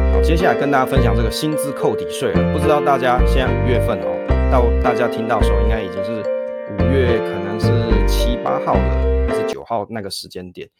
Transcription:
Already playing: C2 C4 G4 A#4 E5
0.14 A#4
0.39 A#3 C4 G4 A4 D5
0.48 E5
0.95 A#1 A#3 A#4 C5 D5
1.52 C5
1.80 A4
2.34 F1 F3 F4 A4 C5 D5
2.62 F3 F4 A4 C5
3.17 A1 F3 F4 A4 A#4 D5
3.45 G1 G3 D4 F4 A#4
3.75 D5
4.02 C5
4.28 C2 C4 G4 A#4 E5
4.58 A#4
4.84 A#3 C4 G4 A4 E5
5.40 A#1 A#3 A#4 C5 D5
5.97 D5
6.25 C5
6.78 F1 F3 F4 A4 C5 D5
7.06 F3 F4 A4 D5
7.62 A1 F3 F4 A4 A#4 D5
7.90 G1 G3 D4 F4 A#4
8.19 D5
8.47 C5
8.73 C2 C4 G4 A#4 E5
9.02 A#4
9.28 A#3 C4 G4 A4 E5

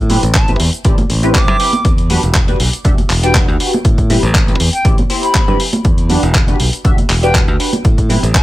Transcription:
Already playing: A2
0.10 C4 E4 G4 B4, open hi-hat, high conga, low conga
0.23 A1, closed hi-hat, shaker
0.35 A5, kick, clap, closed hi-hat, shaker
0.48 C4 E4 G4 B4, closed hi-hat, high conga, shaker
0.60 E2, open hi-hat
0.73 closed hi-hat, shaker
0.84 A1 C4 E4 G4 D5, kick, closed hi-hat, shaker
0.98 closed hi-hat, high conga, shaker
1.10 A1, open hi-hat
1.23 C4 E4 G4 B4, closed hi-hat, shaker
1.34 D6, kick, clap, closed hi-hat, high conga, shaker
1.48 G2, low conga, shaker
1.60 C4 E4 G4 B4, open hi-hat
1.73 closed hi-hat, high conga, shaker
1.85 E2, kick, closed hi-hat, shaker
1.98 closed hi-hat, shaker
2.10 D4 F#4 G4 B4, open hi-hat, high conga, low conga
2.23 E1, closed hi-hat, shaker
2.34 kick, clap, closed hi-hat, shaker
2.48 D4 F#4 G4 B4, closed hi-hat, high conga, shaker
2.60 B1, open hi-hat
2.73 closed hi-hat, shaker
2.84 E1 D4 F#4 G4 E5, kick, closed hi-hat, shaker
2.98 closed hi-hat, high conga, shaker
3.10 E1, clap, open hi-hat
3.23 D4 F#4 G4 B4 G5, closed hi-hat, shaker
3.35 kick, clap, closed hi-hat, high conga, shaker
3.48 D2, shaker
3.60 D4 F#4 G4 B4, open hi-hat
3.73 closed hi-hat, high conga, shaker
3.85 A2, kick, closed hi-hat, shaker
3.98 kick, closed hi-hat, shaker
4.10 C4 E4 G4 B4, open hi-hat, high conga, low conga
4.23 A1, closed hi-hat, shaker
4.35 kick, clap, closed hi-hat, shaker
4.48 C4 E4 G4 B4, closed hi-hat, high conga, shaker
4.60 E2, open hi-hat
4.73 G5, closed hi-hat, shaker
4.85 A1 C4 E4 G4 D5, kick, closed hi-hat, shaker
4.98 closed hi-hat, high conga, shaker
5.10 C4 E4 G4 C5, open hi-hat
5.23 B5, closed hi-hat, shaker
5.35 kick, clap, closed hi-hat, high conga, shaker
5.48 G2 C4 E4 G4 B4, low conga, shaker
5.60 open hi-hat
5.73 closed hi-hat, high conga, shaker
5.84 E2, kick, closed hi-hat, shaker
5.98 closed hi-hat, shaker
6.09 D4 F#4 G4 B4, open hi-hat, high conga, low conga
6.23 E1, closed hi-hat, shaker
6.35 kick, clap, closed hi-hat, shaker
6.47 D4 F#4 G4 B4, closed hi-hat, high conga, shaker
6.60 B1, open hi-hat
6.73 closed hi-hat, shaker
6.84 E1 D4 F#4 G4 E5, kick, closed hi-hat, shaker
6.98 closed hi-hat, high conga, shaker
7.10 E1, clap, open hi-hat
7.23 D4 F#4 G4 B4 G5, closed hi-hat, shaker
7.35 kick, clap, closed hi-hat, high conga, shaker
7.47 D2, shaker
7.60 D4 F#4 G4 B4, open hi-hat
7.72 closed hi-hat, high conga, shaker
7.85 A2, kick, closed hi-hat, shaker
7.98 kick, closed hi-hat, shaker
8.09 C4 E4 G4 B4, open hi-hat, high conga, low conga
8.23 A1, closed hi-hat, shaker
8.35 A5, kick, clap, closed hi-hat, shaker

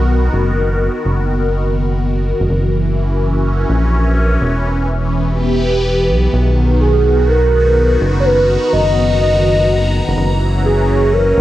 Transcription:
Already playing: B1 D#3 B3 F#4 A#4
0.33 F#1
1.05 F#1
2.40 F#1
2.49 F#1 E3
3.02 C#4
3.69 A#1
4.41 E1
5.00 B3
5.30 G4 B4
6.09 B1
6.33 B1 D#3
6.81 G#4
6.94 F#4
7.29 A#4
8.01 F#1
8.07 A#5
8.20 C#5
8.25 B4
8.73 F#1 D#5
9.21 D#5
10.08 F#1
10.17 F#1 E3
10.46 C#4
10.65 G#4
11.13 A#4
11.37 A#1

